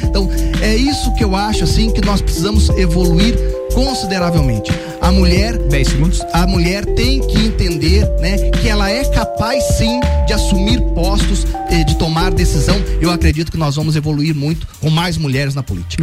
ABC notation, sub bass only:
X:1
M:4/4
L:1/16
Q:"Swing 16ths" 1/4=90
K:Ddor
V:1 name="Sub bass" clef=bass
G,,,4- G,,, z G,,, z2 D,,, G,,,3 G,,, z D,, | G,,,4- G,,, z G,,, z3 D,,, z3 C,,2 | G,,,4- G,,, z G,,, z2 D,,, G,,,3 G,,, z D,, | G,,,4- G,,, z G,,, z3 G,,, z D,, G,,, G,,,2 |
G,,,4- G,,, z G,,, z2 D,,, G,,,3 G,,, z D,, |]